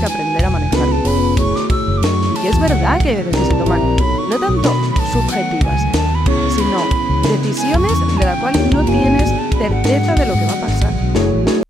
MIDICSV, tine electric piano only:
0, 0, Header, 1, 2, 480
1, 0, Start_track
1, 0, Tempo, 652174
1, 1011, Time_signature, 4, 2, 24, 8
1, 8560, End_track
2, 0, Start_track
2, 0, Title_t, "Tine electric piano"
2, 0, Program_c, 0, 4
2, 0, Control_c, 0, 64, 127
2, 0, Note_on_c, 0, 56, 66
2, 0, Note_on_c, 0, 62, 63
2, 0, Note_on_c, 0, 64, 62
2, 0, Note_on_c, 0, 66, 60
2, 0, Note_on_c, 0, 71, 78
2, 528, Note_on_c, 0, 59, 87
2, 528, Note_on_c, 0, 61, 71
2, 529, Note_on_c, 0, 65, 73
2, 532, Note_on_c, 0, 68, 81
2, 536, Note_off_c, 0, 71, 0
2, 536, Note_on_c, 0, 71, 94
2, 542, Control_c, 0, 64, 0
2, 543, Note_off_c, 0, 56, 0
2, 547, Note_off_c, 0, 62, 0
2, 547, Note_off_c, 0, 64, 0
2, 547, Note_off_c, 0, 66, 0
2, 669, Control_c, 0, 64, 127
2, 747, Note_off_c, 0, 59, 0
2, 747, Note_off_c, 0, 61, 0
2, 748, Note_off_c, 0, 65, 0
2, 750, Note_off_c, 0, 68, 0
2, 751, Note_off_c, 0, 71, 0
2, 767, Note_on_c, 0, 59, 78
2, 768, Note_on_c, 0, 61, 63
2, 769, Note_on_c, 0, 65, 65
2, 772, Note_on_c, 0, 73, 77
2, 773, Note_on_c, 0, 68, 66
2, 987, Note_off_c, 0, 59, 0
2, 988, Note_off_c, 0, 61, 0
2, 988, Note_off_c, 0, 65, 0
2, 989, Note_off_c, 0, 73, 0
2, 990, Note_off_c, 0, 68, 0
2, 1011, Note_on_c, 0, 64, 55
2, 1012, Note_on_c, 0, 57, 66
2, 1017, Note_on_c, 0, 66, 66
2, 1017, Note_on_c, 0, 68, 59
2, 1020, Note_on_c, 0, 73, 71
2, 1021, Control_c, 0, 64, 0
2, 1159, Control_c, 0, 64, 127
2, 1882, Note_off_c, 0, 57, 0
2, 1882, Note_off_c, 0, 64, 0
2, 1885, Note_off_c, 0, 66, 0
2, 1885, Note_off_c, 0, 68, 0
2, 1886, Note_off_c, 0, 73, 0
2, 2456, Note_on_c, 0, 60, 88
2, 2459, Note_on_c, 0, 64, 81
2, 2460, Control_c, 0, 64, 0
2, 2460, Note_on_c, 0, 67, 80
2, 2464, Note_on_c, 0, 70, 80
2, 2466, Note_on_c, 0, 74, 96
2, 2601, Control_c, 0, 64, 127
2, 2671, Note_off_c, 0, 60, 0
2, 2673, Note_off_c, 0, 64, 0
2, 2674, Note_off_c, 0, 67, 0
2, 2676, Note_off_c, 0, 70, 0
2, 2677, Note_off_c, 0, 74, 0
2, 2692, Note_on_c, 0, 60, 74
2, 2695, Note_on_c, 0, 67, 69
2, 2696, Note_on_c, 0, 64, 72
2, 2699, Note_on_c, 0, 70, 72
2, 2699, Note_on_c, 0, 76, 78
2, 2909, Note_off_c, 0, 60, 0
2, 2911, Note_off_c, 0, 64, 0
2, 2911, Note_off_c, 0, 67, 0
2, 2913, Note_off_c, 0, 70, 0
2, 2913, Note_off_c, 0, 76, 0
2, 2932, Note_on_c, 0, 59, 72
2, 2934, Note_on_c, 0, 63, 64
2, 2937, Note_on_c, 0, 66, 61
2, 2942, Control_c, 0, 64, 0
2, 2943, Note_on_c, 0, 69, 63
2, 2944, Note_on_c, 0, 73, 78
2, 3049, Control_c, 0, 64, 127
2, 3802, Note_off_c, 0, 59, 0
2, 3803, Note_off_c, 0, 63, 0
2, 3805, Note_off_c, 0, 66, 0
2, 3807, Note_off_c, 0, 69, 0
2, 3808, Note_off_c, 0, 73, 0
2, 4613, Note_on_c, 0, 59, 87
2, 4614, Note_on_c, 0, 61, 75
2, 4615, Note_on_c, 0, 64, 74
2, 4619, Note_on_c, 0, 68, 69
2, 4619, Note_on_c, 0, 73, 89
2, 4621, Control_c, 0, 64, 0
2, 4756, Control_c, 0, 64, 127
2, 5482, Note_off_c, 0, 59, 0
2, 5483, Note_off_c, 0, 61, 0
2, 5483, Note_off_c, 0, 64, 0
2, 5485, Note_off_c, 0, 68, 0
2, 5485, Note_off_c, 0, 73, 0
2, 6294, Note_on_c, 0, 58, 88
2, 6294, Note_on_c, 0, 63, 81
2, 6298, Note_on_c, 0, 65, 79
2, 6299, Control_c, 0, 64, 0
2, 6301, Note_on_c, 0, 67, 78
2, 6302, Note_on_c, 0, 73, 94
2, 6434, Control_c, 0, 64, 127
2, 6510, Note_off_c, 0, 58, 0
2, 6510, Note_off_c, 0, 63, 0
2, 6512, Note_off_c, 0, 65, 0
2, 6513, Note_off_c, 0, 67, 0
2, 6514, Note_off_c, 0, 73, 0
2, 6530, Note_on_c, 0, 58, 74
2, 6534, Note_on_c, 0, 63, 72
2, 6534, Note_on_c, 0, 67, 68
2, 6536, Note_on_c, 0, 65, 71
2, 6541, Note_on_c, 0, 73, 75
2, 6747, Note_off_c, 0, 58, 0
2, 6749, Note_off_c, 0, 67, 0
2, 6750, Note_off_c, 0, 63, 0
2, 6751, Note_off_c, 0, 65, 0
2, 6753, Note_off_c, 0, 73, 0
2, 6765, Note_on_c, 0, 66, 70
2, 6766, Note_on_c, 0, 62, 63
2, 6767, Note_on_c, 0, 57, 57
2, 6770, Note_on_c, 0, 74, 72
2, 6772, Note_on_c, 0, 68, 68
2, 6779, Control_c, 0, 64, 0
2, 6814, Note_on_c, 0, 59, 71
2, 6820, Note_off_c, 0, 57, 0
2, 6912, Control_c, 0, 64, 127
2, 7637, Note_off_c, 0, 66, 0
2, 7638, Note_off_c, 0, 62, 0
2, 7640, Note_off_c, 0, 74, 0
2, 7641, Note_off_c, 0, 68, 0
2, 7662, Note_off_c, 0, 59, 0
2, 8204, Note_on_c, 0, 57, 99
2, 8206, Note_on_c, 0, 64, 97
2, 8208, Note_on_c, 0, 66, 100
2, 8213, Note_on_c, 0, 68, 93
2, 8216, Note_on_c, 0, 73, 118
2, 8220, Control_c, 0, 64, 0
2, 8344, Control_c, 0, 64, 127
2, 8424, Note_off_c, 0, 57, 0
2, 8425, Note_off_c, 0, 64, 0
2, 8426, Note_off_c, 0, 66, 0
2, 8428, Note_off_c, 0, 68, 0
2, 8430, Note_off_c, 0, 73, 0
2, 8436, Note_on_c, 0, 57, 88
2, 8437, Note_on_c, 0, 64, 74
2, 8439, Note_on_c, 0, 66, 73
2, 8441, Note_on_c, 0, 68, 84
2, 8444, Note_on_c, 0, 73, 100
2, 8560, Note_off_c, 0, 57, 0
2, 8560, Note_off_c, 0, 64, 0
2, 8560, Note_off_c, 0, 66, 0
2, 8560, Note_off_c, 0, 68, 0
2, 8560, Note_off_c, 0, 73, 0
2, 8560, End_track
0, 0, End_of_file